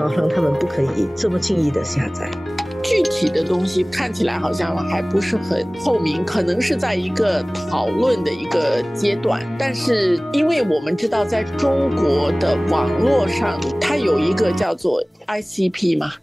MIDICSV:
0, 0, Header, 1, 4, 480
1, 0, Start_track
1, 0, Tempo, 385356
1, 427, Time_signature, 7, 2, 24, 8
1, 18228, End_track
2, 0, Start_track
2, 0, Title_t, "Harp"
2, 0, Program_c, 0, 46
2, 0, Note_on_c, 0, 60, 60
2, 0, Note_on_c, 0, 63, 60
2, 0, Note_on_c, 0, 65, 63
2, 0, Note_on_c, 0, 68, 67
2, 430, Note_on_c, 0, 70, 62
2, 669, Note_off_c, 0, 68, 0
2, 674, Note_on_c, 0, 68, 59
2, 911, Note_off_c, 0, 65, 0
2, 916, Note_on_c, 0, 65, 56
2, 1144, Note_off_c, 0, 65, 0
2, 1149, Note_on_c, 0, 65, 61
2, 1627, Note_off_c, 0, 65, 0
2, 1632, Note_on_c, 0, 65, 57
2, 2101, Note_off_c, 0, 63, 0
2, 2106, Note_on_c, 0, 63, 58
2, 2338, Note_off_c, 0, 65, 0
2, 2343, Note_on_c, 0, 65, 57
2, 2582, Note_off_c, 0, 63, 0
2, 2587, Note_on_c, 0, 63, 59
2, 2814, Note_off_c, 0, 65, 0
2, 2819, Note_on_c, 0, 65, 63
2, 3055, Note_off_c, 0, 68, 0
2, 3060, Note_on_c, 0, 68, 62
2, 3072, Note_off_c, 0, 70, 0
2, 3298, Note_off_c, 0, 60, 0
2, 3303, Note_on_c, 0, 60, 62
2, 3776, Note_off_c, 0, 68, 0
2, 3781, Note_on_c, 0, 68, 70
2, 4029, Note_on_c, 0, 66, 57
2, 4104, Note_off_c, 0, 65, 0
2, 4269, Note_on_c, 0, 65, 60
2, 4344, Note_off_c, 0, 66, 0
2, 4502, Note_off_c, 0, 65, 0
2, 4507, Note_on_c, 0, 65, 57
2, 4984, Note_off_c, 0, 65, 0
2, 4989, Note_on_c, 0, 65, 60
2, 5463, Note_off_c, 0, 63, 0
2, 5468, Note_on_c, 0, 63, 59
2, 5698, Note_off_c, 0, 65, 0
2, 5703, Note_on_c, 0, 65, 55
2, 5937, Note_off_c, 0, 63, 0
2, 5942, Note_on_c, 0, 63, 62
2, 6191, Note_off_c, 0, 65, 0
2, 6196, Note_on_c, 0, 65, 61
2, 6430, Note_on_c, 0, 66, 63
2, 6505, Note_off_c, 0, 65, 0
2, 6613, Note_off_c, 0, 68, 0
2, 6671, Note_on_c, 0, 58, 57
2, 7040, Note_off_c, 0, 60, 0
2, 7147, Note_on_c, 0, 70, 69
2, 7394, Note_on_c, 0, 68, 60
2, 7630, Note_off_c, 0, 66, 0
2, 7635, Note_on_c, 0, 66, 62
2, 7872, Note_off_c, 0, 66, 0
2, 7877, Note_on_c, 0, 66, 58
2, 8352, Note_off_c, 0, 66, 0
2, 8357, Note_on_c, 0, 66, 60
2, 8824, Note_off_c, 0, 63, 0
2, 8829, Note_on_c, 0, 63, 54
2, 9070, Note_on_c, 0, 65, 58
2, 9145, Note_off_c, 0, 66, 0
2, 9313, Note_off_c, 0, 63, 0
2, 9318, Note_on_c, 0, 63, 59
2, 9557, Note_on_c, 0, 66, 66
2, 9632, Note_off_c, 0, 65, 0
2, 9789, Note_off_c, 0, 70, 0
2, 9800, Note_on_c, 0, 70, 66
2, 10044, Note_on_c, 0, 61, 64
2, 10226, Note_off_c, 0, 68, 0
2, 10510, Note_off_c, 0, 70, 0
2, 10515, Note_on_c, 0, 70, 71
2, 10676, Note_off_c, 0, 58, 0
2, 10771, Note_on_c, 0, 68, 60
2, 11004, Note_on_c, 0, 65, 61
2, 11078, Note_off_c, 0, 66, 0
2, 11232, Note_off_c, 0, 65, 0
2, 11237, Note_on_c, 0, 65, 61
2, 11713, Note_off_c, 0, 65, 0
2, 11718, Note_on_c, 0, 65, 63
2, 12189, Note_off_c, 0, 63, 0
2, 12194, Note_on_c, 0, 63, 58
2, 12430, Note_off_c, 0, 65, 0
2, 12435, Note_on_c, 0, 65, 59
2, 12671, Note_off_c, 0, 63, 0
2, 12676, Note_on_c, 0, 63, 55
2, 12916, Note_off_c, 0, 65, 0
2, 12921, Note_on_c, 0, 65, 73
2, 13157, Note_off_c, 0, 70, 0
2, 13160, Note_off_c, 0, 68, 0
2, 13165, Note_on_c, 0, 68, 69
2, 13654, Note_off_c, 0, 61, 0
2, 13873, Note_off_c, 0, 68, 0
2, 13878, Note_on_c, 0, 68, 73
2, 14116, Note_off_c, 0, 65, 0
2, 14121, Note_on_c, 0, 65, 69
2, 14355, Note_off_c, 0, 63, 0
2, 14360, Note_on_c, 0, 63, 68
2, 14831, Note_off_c, 0, 63, 0
2, 14836, Note_on_c, 0, 63, 69
2, 15305, Note_off_c, 0, 68, 0
2, 15310, Note_on_c, 0, 68, 71
2, 15544, Note_off_c, 0, 68, 0
2, 15549, Note_on_c, 0, 68, 67
2, 15783, Note_off_c, 0, 63, 0
2, 15788, Note_on_c, 0, 63, 71
2, 16024, Note_off_c, 0, 65, 0
2, 16029, Note_on_c, 0, 65, 70
2, 16269, Note_off_c, 0, 68, 0
2, 16274, Note_on_c, 0, 68, 79
2, 16518, Note_on_c, 0, 70, 69
2, 16749, Note_off_c, 0, 68, 0
2, 16754, Note_on_c, 0, 68, 71
2, 17225, Note_on_c, 0, 66, 83
2, 17300, Note_off_c, 0, 65, 0
2, 17457, Note_off_c, 0, 63, 0
2, 17462, Note_on_c, 0, 63, 68
2, 17704, Note_on_c, 0, 61, 73
2, 18175, Note_off_c, 0, 61, 0
2, 18180, Note_on_c, 0, 61, 70
2, 18228, Note_off_c, 0, 61, 0
2, 18228, Note_off_c, 0, 63, 0
2, 18228, Note_off_c, 0, 66, 0
2, 18228, Note_off_c, 0, 68, 0
2, 18228, Note_off_c, 0, 70, 0
2, 18228, End_track
3, 0, Start_track
3, 0, Title_t, "String section"
3, 0, Program_c, 1, 48
3, 13881, Note_on_c, 1, 56, 68
3, 13882, Note_on_c, 1, 51, 74
3, 13883, Note_on_c, 1, 65, 80
3, 17197, Note_off_c, 1, 51, 0
3, 17197, Note_off_c, 1, 56, 0
3, 17198, Note_off_c, 1, 65, 0
3, 17218, Note_on_c, 1, 58, 76
3, 17224, Note_on_c, 1, 66, 93
3, 17227, Note_on_c, 1, 65, 71
3, 18228, Note_off_c, 1, 58, 0
3, 18228, Note_off_c, 1, 65, 0
3, 18228, Note_off_c, 1, 66, 0
3, 18228, End_track
4, 0, Start_track
4, 0, Title_t, "Cello"
4, 0, Program_c, 2, 42
4, 0, Note_on_c, 2, 46, 64
4, 423, Note_on_c, 2, 41, 64
4, 442, Note_off_c, 2, 46, 0
4, 3781, Note_on_c, 2, 42, 75
4, 3800, Note_off_c, 2, 41, 0
4, 7159, Note_off_c, 2, 42, 0
4, 7159, Note_on_c, 2, 42, 71
4, 10519, Note_on_c, 2, 46, 66
4, 10538, Note_off_c, 2, 42, 0
4, 13349, Note_off_c, 2, 46, 0
4, 13880, Note_on_c, 2, 41, 80
4, 17234, Note_on_c, 2, 42, 79
4, 17252, Note_off_c, 2, 41, 0
4, 18228, Note_off_c, 2, 42, 0
4, 18228, End_track
0, 0, End_of_file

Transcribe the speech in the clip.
让他们不可以这么轻易的下载。具体的东西看起来好像还不是很透明，可能是在一个讨论的一个阶段。但是，因为我们知道，在中国的网络上，它有一个叫做 ICP 嘛。